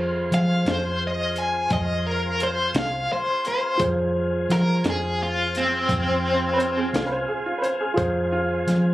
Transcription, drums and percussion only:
0.32 closed hi-hat
0.66 snare, closed hi-hat
1.36 closed hi-hat
1.70 kick, closed hi-hat
2.40 closed hi-hat
2.75 snare, closed hi-hat
3.45 closed hi-hat
3.80 kick, closed hi-hat
4.50 snare, closed hi-hat
4.84 snare, closed hi-hat
5.55 closed hi-hat
5.89 kick, closed hi-hat
6.60 closed hi-hat
6.94 snare, closed hi-hat
7.64 closed hi-hat
7.98 kick, closed hi-hat
8.68 snare, closed hi-hat

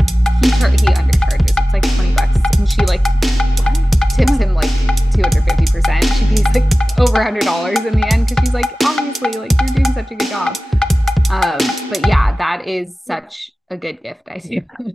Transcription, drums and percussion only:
0.08 closed hi-hat
0.26 closed hi-hat, low woodblock
0.43 snare, closed hi-hat
0.52 low woodblock
0.61 closed hi-hat
0.78 closed hi-hat
0.87 kick, low woodblock
0.96 closed hi-hat
1.13 kick, closed hi-hat
1.22 low woodblock
1.31 closed hi-hat
1.40 kick
1.48 closed hi-hat
1.57 low woodblock
1.83 snare, closed hi-hat, low woodblock
2.18 closed hi-hat, low woodblock
2.35 kick
2.45 low woodblock
2.53 kick, closed hi-hat
2.70 closed hi-hat
2.79 kick, low woodblock
2.88 closed hi-hat
3.05 closed hi-hat, low woodblock
3.22 snare, closed hi-hat
3.40 low woodblock
3.57 closed hi-hat
3.66 low woodblock
3.75 closed hi-hat
3.92 kick, closed hi-hat
4.02 low woodblock
4.10 closed hi-hat
4.19 kick
4.28 closed hi-hat, low woodblock
4.62 snare, closed hi-hat, low woodblock
4.89 low woodblock
4.97 closed hi-hat
5.14 kick
5.24 low woodblock
5.32 kick, closed hi-hat
5.49 closed hi-hat, low woodblock
5.58 kick
5.67 closed hi-hat
5.85 closed hi-hat, low woodblock
6.02 snare, closed hi-hat
6.11 low woodblock
6.37 closed hi-hat
6.45 low woodblock
6.54 closed hi-hat
6.71 kick, closed hi-hat
6.80 low woodblock
6.89 closed hi-hat
6.98 kick
7.07 closed hi-hat
7.15 low woodblock
7.41 snare, closed hi-hat, low woodblock
7.76 closed hi-hat, low woodblock
7.93 kick
8.02 low woodblock
8.11 kick, closed hi-hat
8.28 closed hi-hat
8.37 kick, low woodblock
8.46 closed hi-hat
8.63 closed hi-hat, low woodblock
8.81 snare, closed hi-hat
8.98 low woodblock
9.15 closed hi-hat
9.24 low woodblock
9.33 closed hi-hat
9.50 kick, closed hi-hat
9.59 low woodblock
9.68 closed hi-hat
9.77 kick
9.85 closed hi-hat, low woodblock
10.20 snare, closed hi-hat, low woodblock
10.47 low woodblock
10.55 closed hi-hat
10.73 kick
10.82 low woodblock
10.90 kick, closed hi-hat
11.08 closed hi-hat, low woodblock
11.17 kick
11.25 closed hi-hat
11.42 closed hi-hat, low woodblock
11.60 snare, closed hi-hat
11.69 low woodblock
11.78 closed hi-hat
11.95 closed hi-hat
12.04 kick, low woodblock
12.12 kick

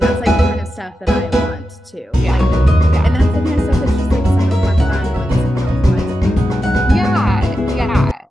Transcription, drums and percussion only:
0.01 kick, snare
0.27 kick, snare
0.40 kick, snare
1.08 kick, snare
1.33 kick, snare
2.14 kick, crash
2.27 cross-stick, closed hi-hat
2.39 closed hi-hat
2.52 kick, cross-stick, closed hi-hat
2.67 kick, closed hi-hat
2.81 cross-stick
2.93 cross-stick, closed hi-hat
3.05 kick
3.20 kick, cross-stick, closed hi-hat
3.34 closed hi-hat
3.45 cross-stick, closed hi-hat
3.58 kick, closed hi-hat
3.72 kick, cross-stick, closed hi-hat
3.86 cross-stick, closed hi-hat
3.98 closed hi-hat
4.10 kick, cross-stick, closed hi-hat
4.25 kick, closed hi-hat
4.39 cross-stick, closed hi-hat
4.51 closed hi-hat
4.63 kick, cross-stick, closed hi-hat
4.77 kick, closed hi-hat
4.92 cross-stick
5.04 closed hi-hat
5.16 kick, closed hi-hat
5.31 kick, cross-stick, closed hi-hat
5.45 closed hi-hat
5.57 cross-stick, closed hi-hat
5.69 kick
5.84 kick, cross-stick, closed hi-hat
5.97 cross-stick, closed hi-hat
6.09 closed hi-hat
6.22 kick, cross-stick
6.37 kick, closed hi-hat
6.50 cross-stick, closed hi-hat
6.62 closed hi-hat
6.75 kick, cross-stick, closed hi-hat
6.89 kick, closed hi-hat
7.03 cross-stick
7.15 cross-stick, closed hi-hat
7.27 kick
7.42 kick, cross-stick, closed hi-hat
7.56 closed hi-hat
7.68 cross-stick, closed hi-hat
7.80 kick, closed hi-hat
7.95 kick, cross-stick, closed hi-hat

